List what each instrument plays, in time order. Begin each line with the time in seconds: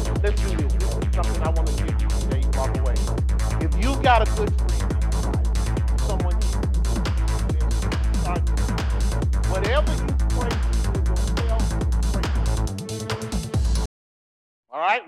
0.05 analog synth bass A1, acid bass A#2, closed hi-hat
0.16 acid bass A2, kick, closed hi-hat
0.27 analog synth bass A1, acid bass G2, closed hi-hat
0.37 analog synth bass A1, acid bass A2, open hi-hat
0.48 analog synth bass A1, acid bass A2, closed hi-hat
0.59 acid bass G2, kick, closed hi-hat
0.70 analog synth bass A1, acid bass A3, closed hi-hat
0.80 analog synth bass A1, acid bass A#2, open hi-hat
0.91 analog synth bass A1, acid bass A2, closed hi-hat
1.02 acid bass G2, kick, closed hi-hat
1.13 analog synth bass A1, acid bass A2, closed hi-hat
1.23 analog synth bass A1, acid bass A2, open hi-hat
1.35 analog synth bass A1, acid bass G2, closed hi-hat
1.45 acid bass A3, kick, closed hi-hat
1.56 analog synth bass A1, acid bass A#2, closed hi-hat
1.67 analog synth bass A1, acid bass A2, open hi-hat
1.78 analog synth bass A1, acid bass G2, closed hi-hat
1.88 acid bass A2, kick, closed hi-hat
1.99 analog synth bass A1, acid bass A2, closed hi-hat
2.10 analog synth bass A1, acid bass G2, open hi-hat
2.21 analog synth bass A1, acid bass A3, closed hi-hat
2.31 acid bass A#2, kick, closed hi-hat
2.43 analog synth bass A1, acid bass A2, closed hi-hat
2.53 analog synth bass A1, acid bass G2, open hi-hat
2.64 analog synth bass A1, acid bass A2, closed hi-hat
2.75 acid bass A2, kick, closed hi-hat
2.86 analog synth bass A1, acid bass G2, closed hi-hat
2.96 analog synth bass A1, acid bass A3, open hi-hat
3.07 analog synth bass A1, acid bass A#2, closed hi-hat
3.18 acid bass A2, kick, closed hi-hat
3.29 analog synth bass A1, acid bass G2, closed hi-hat
3.39 analog synth bass A1, acid bass A2, open hi-hat
3.50 analog synth bass A1, acid bass A2, closed hi-hat
3.61 acid bass G2, kick, closed hi-hat
3.72 analog synth bass A1, acid bass A3, closed hi-hat
3.82 analog synth bass A1, acid bass A#2, open hi-hat
3.94 analog synth bass A1, acid bass A2, closed hi-hat
4.04 acid bass G2, kick, closed hi-hat
4.15 analog synth bass A1, acid bass A2, closed hi-hat
4.26 analog synth bass A1, acid bass A2, open hi-hat
4.37 analog synth bass A1, acid bass G2, closed hi-hat
4.47 acid bass A3, kick, closed hi-hat
4.58 analog synth bass A1, acid bass A#2, closed hi-hat
4.69 analog synth bass A1, acid bass A2, open hi-hat
4.80 analog synth bass A1, acid bass G2, closed hi-hat
4.90 acid bass A2, kick, closed hi-hat
5.02 analog synth bass A1, acid bass A2, closed hi-hat
5.12 analog synth bass A1, acid bass G2, open hi-hat
5.23 analog synth bass A1, acid bass A3, closed hi-hat
5.34 acid bass A#2, kick, closed hi-hat
5.45 analog synth bass A1, acid bass A2, closed hi-hat
5.55 analog synth bass A1, acid bass G2, open hi-hat
5.66 analog synth bass A1, acid bass A2, closed hi-hat
5.77 acid bass A2, kick, closed hi-hat
5.88 analog synth bass A1, acid bass G2, closed hi-hat
5.98 analog synth bass A1, acid bass C3, open hi-hat
6.09 analog synth bass A1, acid bass G2, closed hi-hat
6.20 acid bass D3, kick, closed hi-hat
6.31 analog synth bass A1, acid bass A3, closed hi-hat
6.42 analog synth bass A1, acid bass E3, open hi-hat
6.53 analog synth bass A1, acid bass G2, closed hi-hat
6.63 kick, closed hi-hat
6.74 analog synth bass A1, acid bass A3, closed hi-hat
6.85 analog synth bass A1, acid bass A#2, open hi-hat
6.96 analog synth bass A1, acid bass A2, closed hi-hat, mid tom
7.06 acid bass G2, kick, clap, closed hi-hat
7.17 analog synth bass A1, acid bass A2, closed hi-hat
7.28 analog synth bass A1, acid bass A2, open hi-hat
7.39 analog synth bass A1, acid bass G2, closed hi-hat
7.49 acid bass A3, kick, closed hi-hat
7.61 analog synth bass A1, acid bass A#2, closed hi-hat
7.71 analog synth bass A1, acid bass A2, open hi-hat
7.82 analog synth bass A1, acid bass G2, closed hi-hat
7.93 acid bass A2, kick, clap, closed hi-hat
8.04 analog synth bass A1, acid bass A2, closed hi-hat
8.14 analog synth bass A1, acid bass G2, open hi-hat, mid tom
8.25 analog synth bass A1, acid bass A3, closed hi-hat
8.36 acid bass A#2, kick, closed hi-hat
8.47 analog synth bass A1, acid bass A2, closed hi-hat
8.57 analog synth bass A1, acid bass G2, open hi-hat
8.68 analog synth bass A1, acid bass A2, closed hi-hat, mid tom
8.79 acid bass A2, kick, clap, closed hi-hat
8.90 analog synth bass A1, acid bass G2, closed hi-hat
9.00 analog synth bass A1, acid bass A3, open hi-hat
9.12 analog synth bass A1, acid bass A#2, closed hi-hat
9.22 acid bass A2, kick, closed hi-hat
9.33 analog synth bass A1, acid bass G2, closed hi-hat
9.44 analog synth bass A1, acid bass A2, open hi-hat
9.55 analog synth bass A1, acid bass A2, closed hi-hat
9.65 acid bass G2, kick, clap, closed hi-hat
9.76 analog synth bass A1, acid bass A3, closed hi-hat
9.87 analog synth bass A1, acid bass A#2, open hi-hat, mid tom
9.98 analog synth bass A1, acid bass A2, closed hi-hat
10.08 acid bass G2, kick, closed hi-hat
10.19 analog synth bass A1, acid bass A2, closed hi-hat
10.30 analog synth bass A1, acid bass A2, open hi-hat
10.41 analog synth bass A1, acid bass G2, closed hi-hat, mid tom
10.51 acid bass A3, kick, clap, closed hi-hat
10.63 analog synth bass A1, acid bass A#2, closed hi-hat
10.73 analog synth bass A1, acid bass A2, open hi-hat
10.84 analog synth bass A1, acid bass G2, closed hi-hat
10.95 acid bass A2, kick, closed hi-hat
11.06 analog synth bass A1, acid bass A2, closed hi-hat
11.16 analog synth bass A1, acid bass G2, open hi-hat
11.27 analog synth bass A1, acid bass A3, closed hi-hat
11.38 acid bass A#2, kick, clap, closed hi-hat
11.49 analog synth bass A1, acid bass A2, closed hi-hat
11.60 analog synth bass A1, acid bass G2, open hi-hat, mid tom
11.71 analog synth bass A1, acid bass A2, closed hi-hat
11.81 acid bass A2, kick, closed hi-hat
11.92 analog synth bass A1, acid bass G2, closed hi-hat
12.03 analog synth bass A1, acid bass A3, open hi-hat
12.14 analog synth bass A1, acid bass A#2, closed hi-hat, mid tom
12.24 acid bass A2, kick, clap, closed hi-hat
12.35 analog synth bass A1, acid bass G2, closed hi-hat, mid tom
12.46 analog synth bass A1, acid bass A2, open hi-hat
12.57 analog synth bass A1, acid bass A2, closed hi-hat
12.67 acid bass G2, closed hi-hat, swell
12.78 acid bass A3, closed hi-hat
12.89 acid bass A2, open hi-hat
13.00 acid bass A2, closed hi-hat
13.11 acid bass A2, clap, closed hi-hat
13.22 acid bass A#2, closed hi-hat
13.32 acid bass A1, open hi-hat, mid tom
13.43 acid bass A#2, closed hi-hat
13.54 acid bass A2, kick, closed hi-hat, crash, tambourine, impact
13.65 analog synth bass A1, acid bass G2, closed hi-hat, tambourine
13.75 analog synth bass A1, acid bass A3, open hi-hat, tambourine